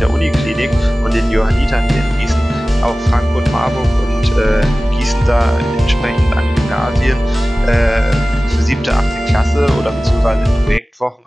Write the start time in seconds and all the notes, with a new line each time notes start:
Already playing: D2 G3 A#3 F4 G4 A4 D5 A5
0.34 C2, snare, open hi-hat
0.55 snare
0.71 G1 A#3 F4 G4, kick, open hi-hat
0.76 A4
1.12 E5, open hi-hat
1.32 D1
1.50 F5, kick, open hi-hat
1.71 G1
1.89 snare, open hi-hat
2.11 snare
2.28 D2 A#3 F4 G4 A4 E5, open hi-hat
2.50 snare
2.66 G1 A#3 F4 G4 D5, open hi-hat
2.71 A4
2.88 closed hi-hat
3.06 D2, kick, open hi-hat
3.46 C2, snare, open hi-hat
3.67 snare
3.82 G1 A#3 F4 G4, kick, open hi-hat
3.88 A#4
4.23 kick, open hi-hat
4.44 D1, snare
4.62 snare, open hi-hat
4.83 G1
5.01 A#4, open hi-hat
5.22 kick
5.40 D2 A#3 F4 G4 A#4, open hi-hat
5.61 snare
5.76 G1 A#3 F4 G4 C5, kick, open hi-hat
5.82 A4
6.00 snare
6.18 D2, kick, open hi-hat
6.57 C2 D5, snare, open hi-hat
6.78 snare
6.93 G1 A#3 F4 G4, kick, open hi-hat
6.98 A4
7.34 F5, open hi-hat
7.56 D1
7.73 kick, open hi-hat
7.95 G1
8.12 snare, open hi-hat
8.33 snare
8.50 D2 A#3 F4 G4 A4, open hi-hat
8.72 snare
8.88 G1 A#3 F4 G4 F5, open hi-hat
8.93 A4
9.11 closed hi-hat
9.29 D2, kick, open hi-hat
9.68 C2 E5, snare, open hi-hat
9.89 snare
10.05 G1 A#3 F4 G4, kick, open hi-hat
10.10 A4
10.45 D5, kick, open hi-hat
10.67 D1, snare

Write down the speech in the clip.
der Uniklinik und den Johannitern hier in Gießen auch Frankfurt, Marburg und äh, Gießen da entsprechend an Gymnasien äh, für siebte, achte Klasse oder beziehungsweise in Projektwochen